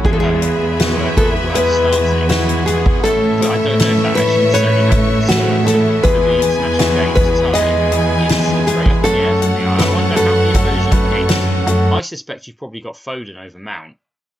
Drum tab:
CC |x---------------|----------------|----------------|----------------|
HH |--x-x-x-x-x-xxx-|x-x-x-x-x-x-x-x-|x-x-x-x-x-x-x-x-|x-x-x-x-x-x-x-x-|
SD |----o-------o---|----o-------o---|----o-------o---|----o-------o---|
BD |o-----o--------o|----------o-----|o-----o--------o|--------o-o-----|